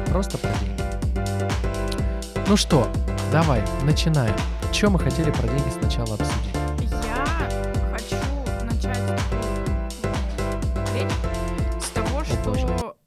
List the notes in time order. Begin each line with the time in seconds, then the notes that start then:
0.06 G1 G3 F4 G4 B4 D5 F5, kick, closed hi-hat
0.30 snare, closed hi-hat, open hi-hat
0.37 snare, closed hi-hat
0.43 G1 G3 F4 G4 B4 D5 F5, snare, closed hi-hat
0.49 snare, closed hi-hat
0.54 kick, snare, clap, closed hi-hat
0.78 G1 G3 F4 G4 B4 D5 F5, kick, closed hi-hat, open hi-hat
0.92 closed hi-hat
1.02 kick, closed hi-hat
1.16 G2 G3 F4 G4 B4 D5 F5, closed hi-hat
1.26 closed hi-hat, open hi-hat
1.40 G3 F4 G4 B4 D5 F5, closed hi-hat
1.50 kick, snare, clap, closed hi-hat
1.64 G1 G3 E4 G4 B4 C5 E5, closed hi-hat
1.74 closed hi-hat, open hi-hat
1.88 closed hi-hat
1.98 G1 G3 E4 G4 B4 C5 E5, kick, closed hi-hat
2.22 open hi-hat
2.36 G1 G3 E4 G4 B4 C5 E5, closed hi-hat
2.46 kick, snare, clap, closed hi-hat
2.59 snare
2.70 G1 G3 E4 G4 B4 C5 E5, snare, closed hi-hat, open hi-hat
2.84 closed hi-hat
2.94 kick, closed hi-hat
3.07 G2 G3 E4 G4 B4 C5 E5, closed hi-hat
3.18 clap, closed hi-hat, open hi-hat
3.32 G3 E4 G4 B4 C5 E5, closed hi-hat
3.42 kick, snare, clap, closed hi-hat
3.56 F1 F3 E4 F4 A4 C5 E5, closed hi-hat
3.66 closed hi-hat, open hi-hat
3.80 closed hi-hat
3.90 F1 F3 E4 F4 A4 C5 E5, kick, closed hi-hat
4.14 closed hi-hat, open hi-hat
4.28 F1 F3 E4 F4 A4 C5 E5, closed hi-hat
4.38 kick, snare, clap, closed hi-hat
4.62 F1 F3 E4 F4 A4 C5 E5, kick, closed hi-hat, open hi-hat
4.76 closed hi-hat
4.86 kick, closed hi-hat
5.00 F2 F3 E4 F4 A4 C5 E5, closed hi-hat
5.10 C2, closed hi-hat, open hi-hat
5.24 A1 F3 E4 F4 A4 C5 E5, closed hi-hat
5.34 kick, snare, clap, closed hi-hat
5.48 F3 E4 F4 A4 C5 E5, closed hi-hat
5.58 C2, closed hi-hat, open hi-hat
5.72 closed hi-hat
5.82 D2 D3 F4 A4 C5 D5 F5, kick, closed hi-hat
6.06 open hi-hat
6.20 D2 D3 F4 A4 C5 D5 F5, closed hi-hat
6.30 kick, snare, clap, closed hi-hat
6.43 snare
6.54 D2 D3 F4 A4 C5 D5 F5, snare, closed hi-hat, open hi-hat
6.68 closed hi-hat
6.78 kick, closed hi-hat
6.91 D1 D3 F4 A4 C5 D5 F5, closed hi-hat
7.02 clap, closed hi-hat, open hi-hat
7.16 D3 F4 A4 C5 D5 F5, closed hi-hat
7.26 kick, snare, clap, closed hi-hat
7.40 G1 G3 F4 G4 B4 D5 F5, closed hi-hat
7.50 closed hi-hat, open hi-hat
7.64 closed hi-hat
7.74 G1 G3 F4 G4 B4 D5 F5, kick, closed hi-hat
7.98 snare, closed hi-hat, open hi-hat
8.05 snare, closed hi-hat
8.11 G1 G3 F4 G4 B4 D5 F5, snare, closed hi-hat
8.17 snare, closed hi-hat
8.22 kick, snare, clap, closed hi-hat
8.46 G1 G3 F4 G4 B4 D5 F5, kick, closed hi-hat, open hi-hat
8.60 closed hi-hat
8.70 kick, closed hi-hat
8.84 G2 G3 F4 G4 B4 D5 F5, closed hi-hat
8.94 closed hi-hat, open hi-hat
9.08 G3 F4 G4 B4 D5 F5, closed hi-hat
9.17 kick, snare, clap, closed hi-hat
9.32 G1 G3 E4 G4 B4 C5 E5, closed hi-hat
9.42 closed hi-hat, open hi-hat
9.56 closed hi-hat
9.66 G1 G3 E4 G4 B4 C5 E5, kick, closed hi-hat
9.90 open hi-hat
10.04 G1 G3 E4 G4 B4 C5 E5, closed hi-hat
10.14 kick, snare, clap, closed hi-hat
10.28 snare
10.38 G1 G3 E4 G4 B4 C5 E5, snare, closed hi-hat, open hi-hat
10.52 closed hi-hat
10.62 kick, closed hi-hat
10.76 G2 G3 E4 G4 B4 C5 E5, closed hi-hat
10.86 clap, closed hi-hat, open hi-hat
11.00 G3 E4 G4 B4 C5 E5, closed hi-hat
11.10 kick, snare, clap, closed hi-hat
11.24 F1 F3 E4 F4 A4 C5 E5, closed hi-hat
11.34 closed hi-hat, open hi-hat
11.48 closed hi-hat
11.58 F1 F3 E4 F4 A4 C5 E5, kick, closed hi-hat
11.72 closed hi-hat
11.82 snare, clap, closed hi-hat, open hi-hat
11.96 F1 F3 E4 F4 A4 C5 E5, snare, closed hi-hat
12.06 kick, snare, clap, closed hi-hat
12.20 closed hi-hat
12.30 F1 F3 E4 F4 A4 C5 E5, kick, closed hi-hat, open hi-hat
12.44 closed hi-hat
12.54 kick, closed hi-hat
12.68 F2 F3 E4 F4 A4 C5 E5, closed hi-hat
12.78 open hi-hat